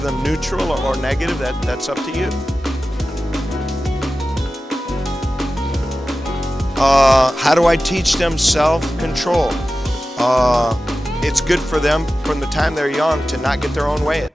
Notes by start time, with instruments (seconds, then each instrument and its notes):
Already playing: grand piano B3 C#4 F#4 G#4 A#5
0.08 detuned saw bass D#1, clean electric guitar A#4, cross-stick, closed hi-hat, cabasa
0.17 snare
0.22 grand piano B3 C#4, kick, closed hi-hat, ride
0.26 grand piano F#4 A#4
0.34 cross-stick, closed hi-hat
0.42 closed hi-hat, cabasa
0.59 snare, closed hi-hat, ride
0.74 detuned saw bass G#1, grand piano B3 C#4, clean electric guitar G#4, closed hi-hat, cabasa
0.78 grand piano F#4 G#4
0.85 cross-stick, snare
0.93 detuned saw bass G#1, closed hi-hat, ride
1.03 cabasa
1.11 kick, closed hi-hat, cabasa
1.20 snare
1.26 detuned saw bass G#1, clean electric guitar F#4, snare, closed hi-hat, ride
1.37 cabasa
1.45 clean electric guitar G#4, closed hi-hat, cabasa
1.54 closed hi-hat
1.59 detuned saw bass C#2, grand piano B3 D#4, clean electric guitar F#4, kick, closed hi-hat, ride
1.64 grand piano E4 G#4
1.71 cross-stick
1.80 closed hi-hat, cabasa
1.97 clean electric guitar E4, snare, closed hi-hat, open hi-hat, ride
2.05 closed hi-hat
2.11 detuned saw bass C#2, grand piano B3 D#5, clean electric guitar E4, snare, closed hi-hat, cabasa
2.15 grand piano E4 F#4
2.23 cross-stick, snare
2.31 detuned saw bass C#2, closed hi-hat, ride
2.40 cabasa
2.48 detuned saw bass C#2, kick, closed hi-hat, cabasa
2.66 snare, closed hi-hat, ride
2.74 cabasa
2.83 detuned saw bass G#1, cross-stick, closed hi-hat, cabasa
2.91 snare
2.96 grand piano B3 D#4, kick, closed hi-hat, ride
3.01 grand piano E4 G#4
3.08 cross-stick, closed hi-hat
3.17 closed hi-hat, cabasa
3.33 snare, closed hi-hat, ride
3.43 cabasa
3.48 detuned saw bass C#2, grand piano B3 D#4, closed hi-hat, cabasa
3.52 grand piano E4 F#4
3.60 cross-stick, snare
3.68 detuned saw bass C#2, closed hi-hat, ride
3.77 cabasa
3.85 clean electric guitar F#4, kick, closed hi-hat, cabasa
3.94 snare
4.02 detuned saw bass C#2, snare, closed hi-hat, ride
4.12 cabasa
4.20 clean electric guitar A#4, closed hi-hat, cabasa
4.29 closed hi-hat
4.34 detuned saw bass F#1, grand piano B3 C#4, clean electric guitar B4, kick, closed hi-hat, ride
4.38 grand piano E4 G#4
4.46 cross-stick
4.54 closed hi-hat, cabasa
4.71 clean electric guitar B4, snare, closed hi-hat, open hi-hat, ride
4.80 closed hi-hat
4.85 detuned saw bass F#1, grand piano B3 C#4, snare, closed hi-hat, cabasa
4.89 grand piano E4 F#4, closed hi-hat
4.97 cross-stick, snare
5.06 detuned saw bass F#1, clean electric guitar G#4, closed hi-hat, ride
5.14 cabasa
5.22 detuned saw bass F#1, kick, closed hi-hat, cabasa
5.39 snare, closed hi-hat, ride
5.49 cabasa
5.57 detuned saw bass C#2, clean electric guitar A#4, cross-stick, closed hi-hat, cabasa
5.66 snare
5.71 grand piano B3 C#4, kick, closed hi-hat, ride
5.75 grand piano E4 G#4
5.83 cross-stick, closed hi-hat
5.91 closed hi-hat, cabasa
6.08 snare, closed hi-hat, ride
6.22 detuned saw bass F#1, grand piano B3 C#4, clean electric guitar G#4, closed hi-hat, cabasa
6.26 grand piano E4 F#4, closed hi-hat
6.34 cross-stick, snare
6.43 detuned saw bass F#1, closed hi-hat, ride
6.51 cabasa
6.60 kick, closed hi-hat, cabasa
6.68 snare
6.77 detuned saw bass F#1, snare, closed hi-hat, ride
6.86 cabasa
6.94 clean electric guitar F#4, closed hi-hat, cabasa
7.03 closed hi-hat
7.08 detuned saw bass D#1, grand piano A#3 C#4, clean electric guitar G4, kick, closed hi-hat, ride
7.12 grand piano E4 G4
7.20 cross-stick
7.28 closed hi-hat, cabasa
7.45 clean electric guitar D#4, snare, closed hi-hat, open hi-hat, ride
7.54 closed hi-hat
7.59 detuned saw bass D#1, grand piano A#3 C#4, clean electric guitar G4, snare, closed hi-hat, cabasa
7.63 grand piano E4 G4, closed hi-hat
7.71 cross-stick, snare
7.80 detuned saw bass D#1, closed hi-hat, ride
7.89 cross-stick, cabasa
7.97 detuned saw bass D#1, kick, snare, closed hi-hat, open hi-hat, cabasa
8.05 snare, open hi-hat
8.14 snare, closed hi-hat, open hi-hat, ride
8.23 cabasa
8.31 detuned saw bass A#1, cross-stick, closed hi-hat, cabasa
8.39 snare
8.45 grand piano A#3 C#4, kick, closed hi-hat, ride
8.50 grand piano E4 G4
8.57 cross-stick, closed hi-hat, cabasa
8.65 closed hi-hat, cabasa
8.82 snare, closed hi-hat, ride
8.91 cabasa
8.98 detuned saw bass D#1, grand piano A#3 C#4 E4 G4, closed hi-hat, cabasa
9.08 cross-stick, snare
9.17 closed hi-hat, ride
9.26 cabasa
9.31 detuned saw bass D#1, grand piano A#3 C#4, clean electric guitar G4, kick, closed hi-hat, cabasa
9.35 grand piano E4 G4
9.42 snare
9.50 detuned saw bass G1, snare, closed hi-hat, ride
9.60 kick, cabasa
9.68 detuned saw bass G1, clean electric guitar A#4, closed hi-hat, cabasa
9.77 closed hi-hat
9.82 detuned saw bass G#1, grand piano B3 C#4, clean electric guitar B4, kick, closed hi-hat, ride, crash
9.87 grand piano F#4 A#5
9.94 cross-stick
10.02 closed hi-hat, cabasa
10.20 clean electric guitar B4, snare, closed hi-hat, open hi-hat, ride
10.29 closed hi-hat
10.34 detuned saw bass G#1, grand piano B3 C#4, closed hi-hat, cabasa
10.38 grand piano F#4 G#4
10.46 cross-stick, snare
10.54 detuned saw bass G#1, clean electric guitar G#4, closed hi-hat, ride
10.63 cabasa
10.71 detuned saw bass G#1, kick, closed hi-hat, cabasa
10.88 snare, closed hi-hat, ride
10.97 cabasa
11.05 detuned saw bass D#1, clean electric guitar A#4, cross-stick, closed hi-hat, cabasa
11.14 snare
11.19 grand piano B3 C#4, kick, closed hi-hat, ride
11.24 grand piano F#4 A#4
11.31 cross-stick, closed hi-hat
11.40 closed hi-hat, cabasa
11.57 snare, closed hi-hat, ride
11.71 detuned saw bass G#1, grand piano B3 C#4, clean electric guitar G#4, snare, closed hi-hat, cabasa
11.75 grand piano F#4 G#4
11.83 cross-stick, snare
11.91 detuned saw bass G#1, closed hi-hat, ride
12.00 cabasa
12.08 kick, closed hi-hat, cabasa
12.17 snare
12.25 detuned saw bass G#1, snare, closed hi-hat, ride
12.34 cabasa
12.43 clean electric guitar G#4, closed hi-hat, cabasa
12.53 closed hi-hat
12.57 detuned saw bass C#2, grand piano B3 D#4, clean electric guitar F#4, kick, closed hi-hat, ride
12.61 grand piano E4 G#4
12.68 cross-stick
12.77 closed hi-hat, cabasa
12.94 clean electric guitar E4, snare, closed hi-hat, open hi-hat, ride
13.03 closed hi-hat
13.08 detuned saw bass C#2, grand piano B3 D#5, clean electric guitar E4, closed hi-hat, cabasa
13.12 grand piano E4 F#4
13.20 cross-stick, snare
13.28 detuned saw bass C#2, closed hi-hat, ride
13.37 cabasa
13.45 detuned saw bass C#2, kick, closed hi-hat, cabasa
13.63 snare, closed hi-hat, ride
13.71 cabasa
13.79 detuned saw bass G#1, cross-stick, closed hi-hat, cabasa
13.88 snare
13.94 grand piano B3 D#4, kick, closed hi-hat, ride
13.98 grand piano E4 G#4
14.05 cross-stick, closed hi-hat
14.14 closed hi-hat, cabasa